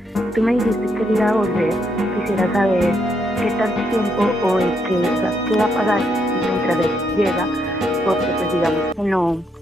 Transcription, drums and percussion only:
0.16 cabasa soft
0.32 cabasa soft
0.60 cabasa medium
0.72 cabasa soft
0.88 cabasa soft
1.16 cabasa medium
1.28 cabasa soft
1.44 cabasa soft
1.71 cabasa medium
1.83 cabasa soft
1.99 cabasa soft
2.26 cabasa medium
2.38 cabasa soft
2.54 cabasa soft
2.82 cabasa medium
2.94 cabasa soft
3.10 cabasa soft
3.37 cabasa medium
3.49 cabasa medium
3.65 cabasa soft
3.93 cabasa medium
4.05 cabasa soft
4.21 cabasa soft
4.49 cabasa medium
4.61 cabasa soft
4.77 cabasa soft
5.04 cabasa medium
5.16 cabasa medium
5.32 cabasa soft
5.59 cabasa medium
5.71 cabasa medium
5.88 cabasa soft
6.15 cabasa medium
6.27 cabasa soft
6.43 cabasa soft
6.71 cabasa medium
6.83 cabasa soft
6.99 cabasa soft
7.27 cabasa medium
7.38 cabasa soft
7.55 cabasa soft
7.82 cabasa medium
7.94 cabasa medium
8.10 cabasa soft
8.38 cabasa medium
8.50 cabasa soft
8.66 cabasa soft

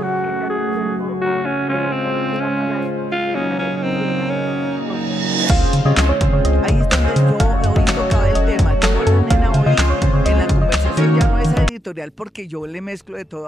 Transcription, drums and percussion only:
5.50 kick loud
5.50 closed hi-hat loud
5.50 crash loud
5.73 closed hi-hat medium
5.97 snare loud
5.97 clap loud
5.97 closed hi-hat medium
6.21 kick loud
6.21 closed hi-hat medium
6.45 closed hi-hat loud
6.68 kick loud
6.68 closed hi-hat medium
6.92 snare loud
6.92 clap loud
6.92 closed hi-hat medium
7.16 closed hi-hat medium
7.40 kick loud
7.40 closed hi-hat loud
7.64 closed hi-hat medium
7.76 kick loud
7.88 snare loud
7.88 clap loud
7.88 closed hi-hat medium
8.11 kick loud
8.11 closed hi-hat medium
8.35 closed hi-hat loud
8.59 kick loud
8.59 closed hi-hat medium
8.83 snare loud
8.83 clap loud
8.83 closed hi-hat medium
9.07 closed hi-hat medium
9.30 kick loud
9.30 closed hi-hat loud
9.54 closed hi-hat medium
9.78 snare loud
9.78 clap loud
9.78 closed hi-hat medium
10.02 kick loud
10.02 closed hi-hat medium
10.26 closed hi-hat loud
10.49 kick loud
10.49 closed hi-hat medium
10.73 snare loud
10.73 clap loud
10.73 closed hi-hat medium
10.97 closed hi-hat medium
11.21 kick loud
11.21 closed hi-hat loud
11.45 closed hi-hat medium
11.57 kick loud

